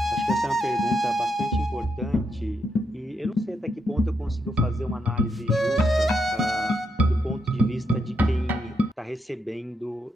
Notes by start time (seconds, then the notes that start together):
Already playing: G#5
0.17 taiko high
0.30 A#5, taiko high
0.49 A#5
0.61 G#5
0.79 taiko high
0.91 taiko high
1.40 taiko high
1.52 taiko, taiko high
1.83 taiko
2.02 taiko high
2.14 taiko, taiko high
2.63 taiko high
2.75 taiko high
3.25 taiko high
3.37 taiko high
3.68 taiko high
3.87 taiko high
3.97 taiko, taiko high
4.27 taiko
4.47 taiko high
4.57 taiko, taiko low-mid, taiko high, high woodblock
4.77 taiko high
4.89 taiko high
5.06 taiko low-mid, taiko high, high woodblock
5.18 taiko low-mid, taiko high, high woodblock
5.37 taiko high
5.48 C#5, taiko low-mid, taiko high, high woodblock
5.67 taiko high
5.78 D#5, taiko rim, taiko, taiko high, high woodblock
5.98 taiko high
6.08 F#5, taiko rim, taiko high
6.28 taiko high
6.38 F#5, taiko high, high woodblock
6.70 taiko high, high woodblock
6.99 taiko, taiko mid, taiko high, high woodblock
7.18 taiko high
7.30 taiko high
7.47 taiko mid, taiko high, high woodblock
7.59 taiko mid, taiko high, high woodblock
7.78 taiko high
7.89 taiko mid, taiko high, high woodblock
8.08 taiko high
8.19 taiko rim, taiko, taiko high, high woodblock
8.38 taiko high
8.50 taiko rim, taiko high
8.68 taiko high
8.79 taiko high, high woodblock